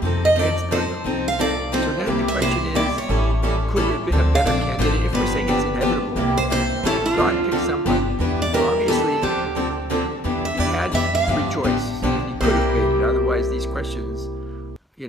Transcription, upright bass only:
X:1
M:3/4
L:1/8
Q:"Swing" 1/4=176
K:Cmix
V:1 name="Upright bass" clef=bass
F,,6 | C,,6 | C,,6 | A,,,6 |
D,,2 B,,,2 A,,,2 | G,,,6 | C,,4 A,,,2 | D,,4 G,,,2 |
E,,6 | D,,6 | E,,2 E,,2 F,,2 | G,,2 A,,,2 =B,,,2 |
C,,6- | C,,6 |]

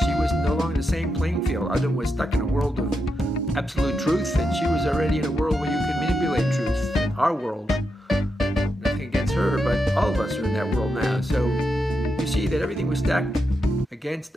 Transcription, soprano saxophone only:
X:1
M:4/4
L:1/16
Q:"Swing 16ths" 1/4=104
K:Ebdor
V:1 name="Soprano saxophone"
f4 z12 | z8 z2 d2 e2 f2- | f4 z2 g6 d4 | e z4 e z2 =d z d d z d z d |
[K:Cdor] B2 d4 c2 A2 G2 G2 A2- | A6 z8 z2 |]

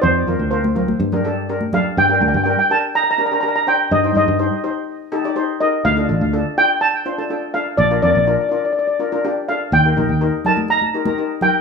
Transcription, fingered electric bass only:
X:1
M:4/4
L:1/16
Q:1/4=124
K:Gm
V:1 name="Fingered electric bass" clef=bass
F,,2 F,, D,,4- D,, G,,8 | G,,2 D,, G,,2 z8 z3 | G,,2 G,, G,,2 z8 z3 | D,,2 A,,, D,,2 z8 z3 |
B,,,2 F,, B,,,2 z8 z3 | E,,2 B,,, E,,2 z8 z3 |]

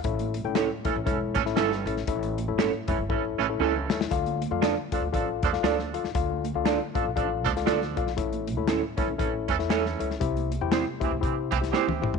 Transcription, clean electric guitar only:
X:1
M:4/4
L:1/8
Q:"Swing" 1/4=118
K:Dm
V:1 name="Clean electric guitar"
z2 [^CEA^c] z3 [CEAc] z | z2 [^CEA^c] z3 [CEAc] z | z2 [DFAd] z3 [DFAd] z | z2 [DFAd] z3 [DFAd] z |
z2 [^CEA^c] z3 [CEAc] z | z2 [CEGc] z3 [CEGc] z |]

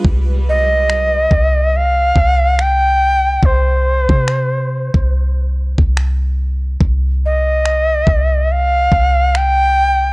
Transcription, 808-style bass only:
X:1
M:4/4
L:1/16
Q:"Swing 16ths" 1/4=71
K:Cm
V:1 name="808-style bass" clef=bass
C,,6 C,,4 C,,6 | C,,3 C,4 C,,4 C,,4- C,, | C,,6 C,,4 C,,6 |]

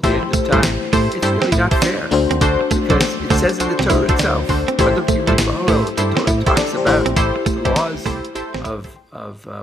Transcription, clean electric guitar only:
X:1
M:4/4
L:1/16
Q:"Swing 16ths" 1/4=101
K:Ador
V:1 name="Clean electric guitar"
z2 A, G, z2 A, z2 C E z D z2 C | z2 A, F, z2 A, z2 C E z D z2 C | z2 A, G, z2 A, z2 C E z D z2 C | z2 A, G, z2 A, z2 C E z4 z |]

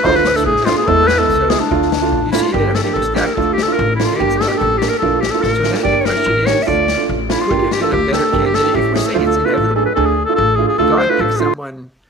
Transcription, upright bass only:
X:1
M:2/4
L:1/8
Q:1/4=145
K:none
V:1 name="Upright bass" clef=bass
D,,2 A,,,2 | E,,2 ^C,,2 | D,,2 A,,,2 | G,,,2 A,,,2 |
D,,2 A,,,2 | G,,,2 A,,,2 | _B,,,2 A,,,2 | G,,,2 A,,,2 |
D,,2 A,,,2 | G,,,2 D,,2 | G,,,2 A,,,2 | D,,2 A,,,2 |
D,,2 A,,,2 | D,,2 A,,,2 |]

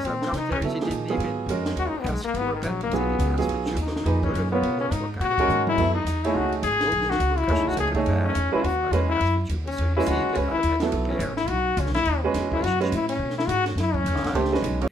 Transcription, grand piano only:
X:1
M:4/4
L:1/8
Q:"Swing" 1/4=210
K:Abdor
V:1 name="Grand piano"
z4 [G,C=E=A] [F,B,_E_A]2 [G,CFA]- | [G,CFA]2 [A,DGB]3 z3 | z4 [G,CFA]3 [G,CFA]- | [G,CFA]2 z2 [B,,EAc]3 [CFBd]- |
[CFBd]2 z3 [A,DGB]3 | [K:F#dor] [F,B,EA] z2 [A,DGc]3 z2 | z4 [A,DGc]3 [A,DGc]- | [A,DGc]2 z [G,CFB] z2 [G,CFB] z |
z4 z [G,CFB]3 | [G,CFB] z2 [F,B,EA]3 z2 | z4 z [G,CFB]3 | z [G,CFB] z6 |
z4 [A,=D=G^B] [^G,CF=B]2 [^B,,^E^Ac] |]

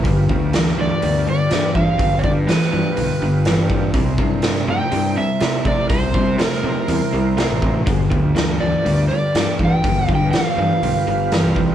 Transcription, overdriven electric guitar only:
X:1
M:4/4
L:1/8
Q:1/4=122
K:Gmix
V:1 name="Overdriven electric guitar" clef=bass
[G,,D,] [G,,D,] [G,,E,] [G,,E,] [G,,D,] [G,,D,] [G,,E,] [G,,E,] | [G,,D,] [G,,D,] [G,,E,] [G,,E,] [G,,D,] [G,,D,] [G,,E,] [G,,E,] | [C,G,] [C,G,] [C,A,] [C,A,] [C,G,] [C,G,] [C,A,] [C,A,] | [C,G,] [C,G,] [C,A,] [C,A,] [C,G,] [C,G,] [C,A,] [C,A,] |
[G,,D,] [G,,D,] [G,,E,] [G,,E,] [G,,D,] [G,,D,] [G,,E,] [G,,E,] | [G,,D,] [G,,D,] [G,,E,] [G,,E,] [G,,D,] [G,,D,] [G,,E,] [G,,E,] |]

